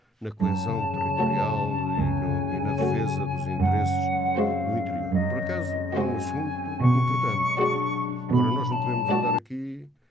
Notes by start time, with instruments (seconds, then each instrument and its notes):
0.40 harp F#2, cello section F#2, flute A5
0.67 harp C#3
0.93 harp F#3
1.19 viola section A3, harp C#4, violin section F#4 C#5
1.46 harp F#4
1.72 harp C#4
1.99 cello section C#2, harp F#2, flute G#5
2.26 harp C#3
2.53 harp F#3
2.79 viola section A3, harp C#4, violin section F#4 C#5
3.06 harp F#4
3.33 harp C#4
3.59 harp F#2, cello section F#2, flute F#5
3.85 harp F#3
4.12 harp G#3
4.37 viola section G#3, harp C4, violin section F#4 C5, flute F5
4.63 harp F#4
4.89 harp C4
5.13 cello section F#2, harp F#2, flute D#5
5.41 harp F#3
5.69 harp G#3
5.96 viola section G#3, harp C4, violin section F#4 C5, flute G#5
6.25 harp F#4
6.55 harp C4
6.81 cello section B2, harp B2, flute C#6
7.09 harp F#3
7.35 harp G#3
7.59 viola section G#3, harp D4, violin section F#4 D5
7.84 harp F#4
8.08 harp D4
8.32 cello section B2, harp B2, flute B5
8.58 harp F#3
8.71 flute A5
8.83 harp G#3
9.09 viola section G#3, harp D4, violin section F#4 D5